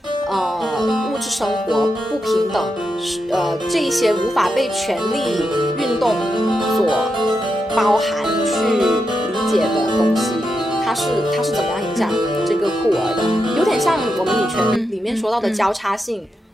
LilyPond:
<<
  \new Staff \with { instrumentName = "Harpsichord" } { \time 3/4 \key d \minor \tempo 4 = 110 << { d'8 c'8 bes16 a16 c'8 bes8 g8 | a8 bes8 a8 g8 f4 | r2. | r2. |
a''8 g''8 f''16 e''16 g''8 f''8 d''8 | e''8 f''8 e''8 d''8 c''4 | d''8 e''4. f''4 | g''2. |
a''2 fis''8 dis''8 | } \\ { r2. | r2. | d''8 c''8 bes'16 a'16 c''8 bes'8 g'8 | a'8 bes'8 a'8 g'8 f'4 |
a8 c'4. d'4 | e'16 d'16 c'16 b16 a8 b8 c'16 d'16 e'16 g'16 | a'8 g'8 f'16 e'16 g'8 f'8 d'8 | b'4 a'4 g'8 f'16 e'16 |
f'4 g'4 fis'4 | } >> }
  \new Staff \with { instrumentName = "Harpsichord" } { \clef bass \time 3/4 \key d \minor << { r2. | r2. | d8 f4. g4 | a16 g16 f16 e16 d8 e8 f16 g16 a16 c'16 |
c'8 b8 a8 g8 a4 | gis8 a8 b8 gis8 a8 g8 | r2. | r2. |
a8 b16 c'16 d'8 c'8 b8 a16 gis16 | } \\ { r2. | r2. | r2. | r2. |
r2. | r2. | a,8 b,8 c4 d4 | g8 f8 e16 d16 f8 e8 c8 |
f8 e8 d16 c16 e8 dis8 b,8 | } >> }
>>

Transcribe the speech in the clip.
呃物质生活不平等，呃，这一些无法被权力运动所包含去理解的东西，它是它是怎么样影响这个酷儿的？有点像我们女权里面说到的交叉性、